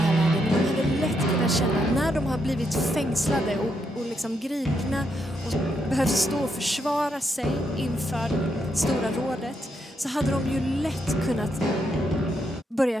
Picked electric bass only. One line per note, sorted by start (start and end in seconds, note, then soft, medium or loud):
0.00 0.29 E1 loud
0.33 0.65 B0 medium
1.03 1.18 B0 medium
1.20 1.68 F1 loud
1.71 1.87 B0 loud
1.88 2.71 B0 loud
2.74 2.91 A1 medium
2.93 3.25 B0 medium
4.66 5.49 B0 medium
5.52 5.68 A1 loud
5.70 6.03 B0 medium
7.43 8.26 B0 loud
8.30 8.46 A1 medium
8.47 8.80 B0 medium
10.21 11.04 B0 loud
11.08 11.24 A1 medium
11.26 11.58 B0 medium
11.60 11.93 E1 medium
11.94 12.10 B0 medium
12.11 12.28 A1 medium
12.28 12.61 E1 medium